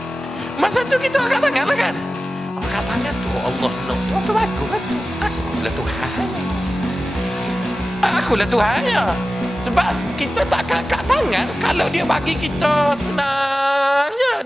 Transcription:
<<
  \new Staff \with { instrumentName = "Overdriven electric guitar" } { \clef bass \time 4/4 \key e \lydian \tempo 4 = 186 r1 | r1 | <b, fis b>2 <b, fis b>2 | <b, fis b>2 <b, fis b>4. <e, b, e>8~ |
<e, b, e>4. <e, b, e>2 <fis, cis fis>8~ | <fis, cis fis>4. <fis, cis fis>8 <b, fis b>2 | <b, fis b>2~ <b, fis b>8 <b, fis b>8 <b, fis b>4 | <b, fis b>2~ <b, fis b>8 <b, fis b>8 <b, fis b>8 <e, b, e>8~ |
<e, b, e>2 <e, b, e>8 <e, b, e>4 <fis, cis fis>8~ | <fis, cis fis>2 <fis, cis fis>8 <fis, cis fis>4 r8 | <b, fis b>8 r2. r8 | }
  \new Staff \with { instrumentName = "Overdriven electric guitar" } { \clef bass \time 4/4 \key e \lydian <e, b, e>4 <e, b, e>4. <e, b, e>4 <fis, cis fis>8~ | <fis, cis fis>4 <fis, cis fis>4. <fis, cis fis>4 r8 | <b, fis b>4. <b, fis b>4. <b, fis b>4 | <b, fis b>4. <b, fis b>4. <b, fis b>8 <e, b, e>8~ |
<e, b, e>4 <e, b, e>4. <e, b, e>4 <fis, cis fis>8~ | <fis, cis fis>4 <fis, cis fis>4 <b, fis b>4. <b, fis b>8 | <b, fis b>1 | <b, fis b>2.~ <b, fis b>8 <e, b, e>8~ |
<e, b, e>2.~ <e, b, e>8 <fis, cis fis>8~ | <fis, cis fis>2.~ <fis, cis fis>8 r8 | <b, fis b>8 r2. r8 | }
  \new Staff \with { instrumentName = "Picked electric bass" } { \clef bass \time 4/4 \key e \lydian r1 | r1 | b,,8 b,,8 b,,8 b,,8 b,,8 b,,8 b,,8 b,,8 | b,,8 b,,8 b,,8 b,,8 b,,8 b,,8 b,,8 e,,8 |
e,,8 e,,8 e,,8 e,,8 e,,8 e,,8 e,,8 fis,,8 | fis,,8 fis,,8 fis,,8 fis,,8 b,,8 b,,8 b,,8 b,,8 | b,,4 b,,8 b,,8 b,,8 fis,,8 b,,8 fis,8 | b,,8 b,,8 b,,8 b,,8 b,,8 gis,8 dis,8 e,,8 |
e,,4 e,,8 e,,8 e,,8 b,,8 e,,8 fis,,8 | fis,,8 fis,,8 fis,,8 fis,,8 fis,,8 e,8 fis,,8 ais,,8 | b,,8 r2. r8 | }
  \new DrumStaff \with { instrumentName = "Drums" } \drummode { \time 4/4 r4 r4 r4 r4 | r4 r4 r4 r4 | <cymc bd>8 <cymc bd>8 <cymc sn>8 <cymc bd>8 <cymc bd>8 cymc8 <cymc sn>8 cymc8 | <cymc bd>8 <cymc bd>8 <cymc sn>8 <cymc bd>8 <cymc bd>8 cymc8 <cymc sn>8 cymc8 |
<cymc bd>8 <cymc bd>8 <cymc sn>8 <cymc bd>8 <cymc bd>8 cymc8 <cymc sn>8 cymc8 | <cymc bd>8 <cymc bd>8 <cymc sn>8 <cymc bd>8 <cymc bd>8 cymc8 sn8 sn8 | <hho bd>8 hho8 <hho sn>8 <hho bd>8 <hho bd>8 <hho bd>8 <hho sn>8 hho8 | <hho bd>8 hho8 <hho sn>8 <hho bd>8 <hho bd>8 <hho bd>8 <hho sn>8 hho8 |
<hho bd>8 hho8 <hho sn>8 <hho bd>8 <hho bd>8 <hho bd>8 <hho sn>8 hho8 | <hho bd>8 hho8 <hho sn>8 <hho bd>8 <hho bd>8 <hho bd>8 sn8 sn8 | <cymc bd>4 r4 r4 r4 | }
>>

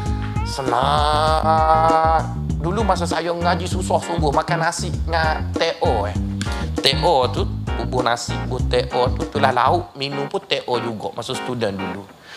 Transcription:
<<
  \new Staff \with { instrumentName = "Clean electric guitar" } { \time 4/4 \key ees \major \tempo 4 = 98 aes'8 bes'4 r4 ges'16 aes'16 des''8 r8 | r8 <g des' f' bes'>16 r8. <g des' f' bes'>16 r8. <g des' f' bes'>16 r8 <g des' f' bes'>16 r8 | r8 <g des' f' bes'>16 r8. <g des' f' bes'>16 r8. <g des' f' bes'>16 r8 <g des' f' bes'>16 r8 | r8 <aes c' ges' bes'>16 r8. <aes c' ges' bes'>16 r8. <aes c' ges' bes'>16 r8 <aes c' ges' bes'>16 r8 |
r8 <aes c' ges' bes'>16 r8. <aes c' ges' bes'>16 r8. <aes c' ges' bes'>16 r8 <aes c' ges' bes'>16 r8 | }
  \new Staff \with { instrumentName = "Picked electric bass" } { \clef bass \time 4/4 \key ees \major aes,,8 aes,,16 r8 ees,16 r16 aes,,16 r16 aes,16 r16 bes,,16 r8 bes,,16 d,16 | ees,8 r16 f,16 r8 f,8 g,8 r16 ees,16 r16 ees16 r16 d,16 | ees,8 r16 f,16 r8 f,8 g,8 r16 ees,16 r16 ees16 r16 g,,16 | aes,,8 r16 bes,,16 r8 bes,,8 c,8 r16 aes,,16 r16 aes,16 r16 g,,16 |
r1 | }
  \new DrumStaff \with { instrumentName = "Drums" } \drummode { \time 4/4 <hh bd>8 <hh bd>16 hh16 <hh sn>8 <hh bd>16 sn16 <hh bd>8 <hh bd>16 sn16 <hh sn>16 bd16 hho8 | <hh bd>8 <hh bd>8 <hh sn>8 hh16 sn16 <hh bd>8 hh16 <bd sn>16 <hh sn>8 hh8 | <hh bd>8 <hh bd>8 <hh sn>8 <hh bd>16 sn16 <hh bd>8 <hh bd>16 sn16 <hh sn>16 bd16 hh8 | <hh bd>8 <hh bd>8 <hh sn>8 hh16 sn16 <hh bd>8 hh16 <bd sn>16 <hh sn>8 hh8 |
r4 r4 r4 r4 | }
>>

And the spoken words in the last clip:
senang. Dulu masa saya ngaji susah sungguh makan nasi dengan TO eh. TO tu bubuh nasi, bubuh TO tu itulah lauk, minum pun TO juga masa student dulu.